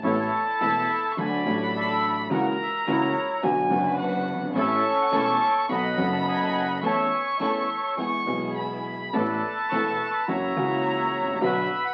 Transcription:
0.03 A1 A2 E3 A3 B3 E4 A4 C#5 A5
0.46 D5
0.60 E1 E2 E3 A3 B3 E4 A4 E5 B5
1.04 A5
1.12 C#6
1.17 D2 D3 F#3 A3 D4 F#4 A4 D5 G#5 B5
1.44 A1 A2 F#3 A3 D4 F#4 A4
1.62 F#5
1.76 A4 E5
2.19 D5
2.30 C#2 C#3 E3 A#3 C#4 E4 F#4 A#4 F#5 A#5
2.62 E5
2.86 C#2 C#3 E3 A#3 C#4 E4 F#4 A#4 C#5
3.43 B1 B2 D3 F#3 B3 D4 F#4 B4 G#5
3.68 F#1 F#2 D3 F#3 B3 D4 F#4 B4
3.99 F#5
4.35 F#1
4.42 G1
4.49 G#1
4.55 A1 A2 E3 A3 C#4 E4 A4 C#6
4.60 E5
5.02 F#5
5.12 E1 E2 E3 A3 C#4 E4 A4
5.16 A5 D6
5.59 C#6
5.69 B1 B2 F#3 B3 D#4 A4 D#5 F#5 B5
5.96 F#1 F#2 F#3 B3 D#4 A4
6.01 A4
6.13 A5
6.28 D#5 G#5
6.70 F#5
6.83 E2 E3 A3 C#4 E4 A4 C#5 E5 A5 C#6
7.14 G#5
7.40 E2 E3 A3 C#4 E4 A4 C#5 E5
7.97 E2 E3 G#3 B3 E4 G#4 C#6
8.24 B1 B2 E3 G#3 B3 E4 G#4
8.29 G#4
8.57 B5
9.13 A1 A2 E3 A3 B3 E4 A4 B4 D5 A5
9.55 E5
9.69 E1 E2 E3 A3 B3 E4 A4 C#6
10.11 B5 C#6
10.26 F#1 F#2 E3 F#3 A#3 C#4 E4 F#4 C#5 E5 A#5
10.54 C#2 C#3 E3 A#3 C#4 E4 F#4
10.58 F#4
11.20 G#1
11.27 A1
11.33 A#1
11.41 B1 B2 D3 F#3 B3 D4 F#4 B4 E5 B5
11.85 F#5

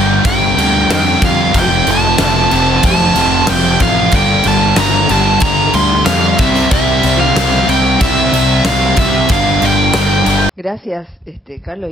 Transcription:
Already playing: G1 G2 D3 G3 A#3 D4 G5
0.22 G1 G2 D3 G3 G5, kick, crash
0.56 D2 G2 D3 G3, crash
0.89 F2 G2 D3 G3 G5, snare, crash
1.21 F2 G2 D3 G3, kick, crash
1.25 F5
1.53 F1 F2 C3 F3 A3 C4, kick, crash
1.59 G5
1.86 F1 F2 C3 F3, crash
1.91 A5
2.18 F1 F2 C3 F3, snare, crash
2.51 F1 F2 C3 F3 A3 C4, crash
2.56 F2 C3
2.82 F1 F2 C3 F3 A5, kick, crash
3.15 F1 F2 C3 F3, crash
3.47 F1 F2 C3 F3 G5, snare, crash
3.80 A1 F2 C3 F3 F5, kick, crash
4.12 G1 G2 D3 G3 A#3 D4, kick, crash
4.16 G5
4.44 G1 G2 D3 G3, crash
4.48 A5
4.76 G1 G2 D3 G3 A#5, snare, crash
5.09 G1 G2 D3 G3 A#3 D4 A5, crash
5.13 G2
5.40 G1 G2 D3 G3 A#5, kick, crash
5.73 D2 G2 D3 G3 C6, crash
6.05 F2 G2 D3 G3 F5, snare, crash
6.38 C2 C3 G3 C4 E5, kick, crash
6.43 E4
6.55 snare
6.71 C2 C3 G3 C4 E5, kick, crash
7.02 C2 C3 G3 C4, crash
7.20 F5
7.34 C2 C3 G3 C4, snare, crash
7.39 E4
7.67 C2 C3 G3 C4 G5, crash
7.99 C2 C3 G3 C4 E5, kick, crash
8.32 C2 C3 G3 C4, crash
8.64 C2 C3 G3 C4 F5, snare, crash
8.96 C2 C3 G3 C4 E5, kick, crash
9.00 C4
9.29 G1 G2 D3 G3 A#3 F5, kick, crash
9.33 D4
9.61 G1 G2 D3 G3, crash
9.66 G5
9.92 G1 G2 D3 G3, snare, crash
10.24 G1 G2 D3 G3 A#3 D4, crash
10.29 G2 D3 G3

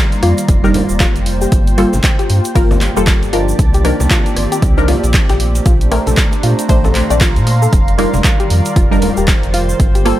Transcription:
Already playing: D#3 G3 A#3 D4 D#4 F4 A#4 C5 D5 F5 A#5 C6
0.12 closed hi-hat, shaker
0.23 F2 F4, cross-stick, closed hi-hat, open hi-hat
0.38 G5, closed hi-hat, shaker
0.48 F1, kick, closed hi-hat, shaker
0.64 G3 D4 D#4 G4 A#4, snare, shaker
0.74 closed hi-hat, open hi-hat, low conga
0.89 D#1, shaker
1.00 F4, kick, snare, clap, closed hi-hat, shaker
1.16 F1, closed hi-hat, shaker
1.26 closed hi-hat, open hi-hat
1.41 G4, shaker
1.52 G1 F4 G4, kick, closed hi-hat, shaker
1.67 closed hi-hat, shaker
1.77 G3 A#3 F4 A4, cross-stick, closed hi-hat, open hi-hat
1.93 G1, snare, high conga, shaker
2.04 kick, snare, clap, closed hi-hat, shaker
2.10 D5
2.19 G4, closed hi-hat, shaker
2.29 G2, closed hi-hat, open hi-hat
2.45 A5, closed hi-hat, shaker
2.55 G1 G3 A#3 F4 A#4, kick, closed hi-hat, open hi-hat, shaker
2.71 snare, low conga, shaker
2.81 clap, closed hi-hat, open hi-hat
2.96 F1 G3 A#3 F4 G4 A4, shaker
3.07 kick, snare, clap, closed hi-hat, shaker
3.23 G1, closed hi-hat, shaker
3.33 F3 D4 D#4 F4 A#4, snare, closed hi-hat, open hi-hat
3.49 shaker
3.59 C2 D#3 A#3 C4 F4 D5, kick, closed hi-hat, shaker
3.74 G4, closed hi-hat, shaker
3.84 F3 D4 D#4 A#4, cross-stick, closed hi-hat, open hi-hat
4.00 C2, snare, high conga, shaker
4.11 F4, kick, snare, clap, closed hi-hat, shaker
4.26 closed hi-hat, shaker
4.37 G1, cross-stick, closed hi-hat, open hi-hat
4.52 G4, closed hi-hat, shaker
4.62 C2, kick, closed hi-hat, shaker
4.77 F3 D4 D#4 A#4, snare, shaker
4.88 F4, snare, closed hi-hat, open hi-hat, low conga
5.04 A#1, closed hi-hat, shaker
5.14 kick, clap, closed hi-hat, shaker
5.29 A#1 G4, snare, closed hi-hat, shaker
5.40 A3 D4 C5 A#5, closed hi-hat, open hi-hat
5.55 closed hi-hat, shaker
5.66 A#1 F4, kick, closed hi-hat, shaker
5.81 closed hi-hat, shaker
5.91 A3 C4 D4 A#4, cross-stick, closed hi-hat, open hi-hat
6.06 A#1 A4 C6, snare, closed hi-hat, high conga, shaker
6.17 kick, snare, clap, closed hi-hat, shaker
6.32 closed hi-hat, shaker
6.43 A#2 F4 F5, closed hi-hat, open hi-hat
6.59 closed hi-hat, shaker
6.69 A#1 A3 C4 D4 C5, kick, closed hi-hat, open hi-hat, shaker
6.84 A4, snare, low conga, shaker
6.95 clap, closed hi-hat, open hi-hat
7.10 A#1 A3 C4 D4 D5, closed hi-hat, shaker
7.21 F4, kick, snare, clap, closed hi-hat, shaker
7.36 A#2, closed hi-hat, shaker
7.47 snare, closed hi-hat, open hi-hat
7.62 A4, shaker
7.72 F1 D#3 G3 F4 A#4 D5, kick, closed hi-hat, shaker
7.88 closed hi-hat, shaker
7.98 G3 D4 D#4 F4 A#4, cross-stick, closed hi-hat, open hi-hat
8.13 F1, snare, high conga, shaker
8.24 kick, snare, clap, closed hi-hat, shaker
8.40 G4, closed hi-hat, shaker
8.50 F2, closed hi-hat, open hi-hat
8.58 C5
8.65 G5, closed hi-hat, shaker
8.76 F1 F4, kick, closed hi-hat, shaker
8.91 G3 D4 D#4 A#4, snare, shaker
9.02 closed hi-hat, open hi-hat, low conga
9.17 D#1 G4, shaker
9.28 kick, snare, clap, closed hi-hat, shaker
9.43 F1, closed hi-hat, shaker
9.54 F4, closed hi-hat, open hi-hat
9.69 shaker
9.80 G1 A#3 F4 G4, kick, closed hi-hat, shaker
9.95 G4, closed hi-hat, shaker
10.05 G3 A#3 F4 A4, cross-stick, closed hi-hat, open hi-hat

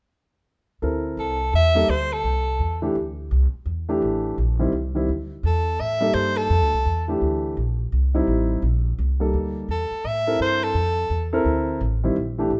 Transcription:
0.82 D2 C4 E4 A4 A#4
1.17 C2 A4
1.53 E2 E5
1.75 G3 A#3 D#4 A4
1.89 D2 C5
2.13 A4
2.24 C2
2.59 E2
2.82 E3 A3 D4 G4
2.95 D2
3.31 C2
3.53 muted upright bass stroke
3.66 E2
3.89 E3 A3 D4 G4
4.02 A1
4.38 A#1
4.59 D#3 G3 C4 E4
4.72 C2
4.95 D#3 G3 C4 E4
5.09 D2
5.43 E2 A4
5.80 A2 E5
6.00 G3 A#3 D#4 A4
6.14 G2 C5
6.37 A4
6.50 F2
6.62 D2
6.73 C2
6.85 E2
7.08 E3 A3 D4 G4
7.22 D2
7.57 A#1
7.92 C2
8.14 G3 C4 D#4 E4
8.27 A1
8.62 A#1
8.99 C2
9.20 G3 A#3 D#4 A4
9.33 D2
9.69 E2 A4
9.91 muted upright bass stroke
10.04 A2 E5
10.27 C4 E4 A4 A#4
10.40 G2 C5
10.64 A4
10.74 F2
11.10 E2
11.33 C4 E4 A4 A#4
11.45 D2
11.81 A1
12.04 D#3 G3 C4 E4
12.16 A#1
12.38 E3 A3 D4 G4
12.50 A1

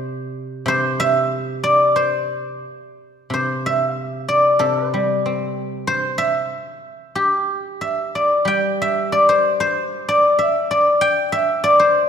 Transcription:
Already playing: C3 C5 D5 E5
0.66 C3 C5
1.00 E5
1.64 D5
1.96 C5
3.30 C3 C5
3.66 E5
4.28 D5
4.59 C3 A4
4.88 C5
4.94 G3
5.26 C4
5.87 C5
6.18 E5
7.15 G4
7.81 E5
8.15 D5
8.45 G3 G5
8.82 E5
9.12 D5
9.29 C5
9.60 C5
10.09 D5
10.39 E5
10.71 D5
11.01 G5
11.32 E5
11.64 D5
11.79 C5

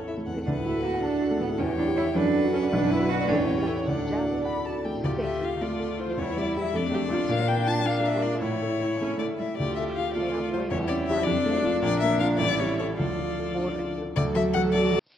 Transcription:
Already playing: A1 E2 E4 A4 C#5 E5 A5
0.00 A4
0.07 E4 E5
0.17 A3
0.26 E2 F#5
0.37 A3
0.46 D2 D4 A4 B4 F#5
0.56 A2
0.64 E4 F#4
0.75 A4
0.84 F#4
0.94 F#5
1.01 D4 A4 A5
1.13 A4
1.22 F#4
1.31 A3
1.41 A2 B3
1.50 A3
1.58 E2 C#4 G4 C#5 G5
1.68 E3
1.77 D4 E4
1.87 G4
1.96 E4 C#5
2.05 E5
2.15 F#2 D4 A4 B4 F#5
2.24 F#3
2.34 D4
2.44 F#4
2.52 C#4 A4
2.63 D5
2.71 B1 D4 B4
2.82 F#2
2.90 D4 E4
3.00 F#4
3.09 D4 F#4
3.19 D5
3.28 A1 D4 C#5 G5
3.38 E2
3.48 C#4
3.58 C#4 G4
3.67 E4 A4
3.77 C#5
3.85 D2 D4 A4 D5 F#5
3.97 A2
4.07 D4
4.16 F#4
4.26 A4
4.35 D5
4.44 F#5 B5
4.56 A4
4.65 F#4 A5
4.76 D4
4.85 A3 G5
4.95 A2
5.03 D2 A3 F4 G4 D5
5.23 A4 E5
5.42 F4 F5
5.61 A3 F4 D5
5.80 A4
5.99 F4 C5
6.18 E2 G3 E4 C#5
6.37 G3 D5
6.57 E4 G4 E5
6.73 F2 A3 D4 A4 D5
6.92 A3 G4
7.10 D4 F4
7.29 A#2 A#3 D4 F5
7.48 A#4 G5
7.67 F4 A5
7.86 A#3 D4 F5
8.04 A#4 E5
8.23 F4 D5
8.41 A2 A3 E4 C#5
8.62 A4
8.82 E4
8.99 A3 C#4
9.19 A3 A4 D5
9.38 G3 E4 E5
9.57 D2 A3 F4 G4 D5
9.75 A4 E5
9.95 F4 F5
10.14 A3 F4 D5
10.35 A4
10.53 F4 C5
10.70 E2 G3 E4 G4 C#5
10.88 C#4 D5
11.07 E4 G4 E5
11.24 F2 F3 D4 A4 D5
11.46 A3
11.64 D4 F4
11.81 A#1 F3 D4 A#4 D5
12.00 A#3 E5
12.20 D4 F4 F5
12.38 A1 G3 E4 A4 D5
12.60 G3 C#5
12.79 E4 A4 C#5
12.97 D2 F3 F4 A4 D5
13.19 F4
13.39 A4
13.58 D4
13.78 F4
13.98 A4
14.15 D2 F#3 A4 D5
14.34 F#3 F#4 A4 E5
14.54 F#3 F#4 A4 F#5
14.73 F#3 F#4 A4 D5
14.93 F#3 F#4 A4

